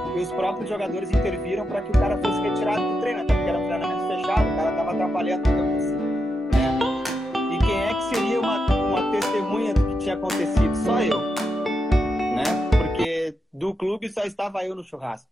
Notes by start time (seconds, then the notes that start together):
Already playing: B3 F#4 B4 E5
0.04 E3 B3 E4 F#4
0.30 B3 F#4 E5
0.59 E3 B3 E4 F#4
0.86 B3 E4 F#4
1.11 E3 B3 E4 F#4 E5, kick
1.16 F#4
1.68 E3 B3 E4 F#4
1.92 B3 D4 F#4 D5, kick
1.97 B3
2.22 B2 F#3 B3 D4 F#4 A4
2.47 B3 F#4 D5
2.75 F#3 B3 D4 F#4
3.02 B3 D4 F#4
3.28 B2 F#3 B3 D4 F#4 D5, kick
3.82 F#3 B3 D4 F#4
4.24 F#4
4.35 D3 E3 A3 D4 E4 F#4 E5, kick
4.63 D4 F#4 E5
4.90 E3 A3 D4 F#4
5.17 A3 D4 F#4
5.43 D3 E3 A3 D4 F#4 E5, kick
5.98 E3 A3 D4 F#4
6.50 C3 E3 C4 E4 G4 E5, kick, crash
6.78 E4 G4 C5
7.06 E3 C4 E4 G4, clap
7.33 C4 E4 G4
7.59 C4 G4 E5, kick
7.63 E4
7.90 E4
8.13 E3 C4 E4 G4, clap
8.17 G4
8.41 C4 E4 G4
8.66 G2 D3 G3 B3 D4 G4 D5, kick
8.71 G4
8.94 G3 B3 D4 G4 A4
9.22 G3 B3 D4 G4 B4, clap
9.49 G3 B3 D4 G4
9.74 B3 G4 D5, kick
10.29 G3 B3 D4 G4, clap
10.55 A3 D4 F#4 D5, kick
10.59 A3
10.84 D3 F#3 A3 D4 F#4
11.11 A3 D4 F#4 D5
11.37 F#3 A3 D4 F#4, clap
11.65 A3 D4 F#4 A4
11.89 A3 F#4 D5, kick
12.19 F#4
12.45 F#3 A3 D4 F#4, clap
12.70 B3 D#4 F#4 A4 D#5, kick
12.99 B2 F#3 B3 D#4 F#4 B4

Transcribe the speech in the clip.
E os próprios jogadores interviram para que o cara fosse retirado do treino, até porque era um treinamento fechado, o cara estava atrapalhando, digamos assim, né? E quem é que seria uma, uma testemunha do que tinha acontecido? Só eu, né? Porque do clube só estava eu no churrasco.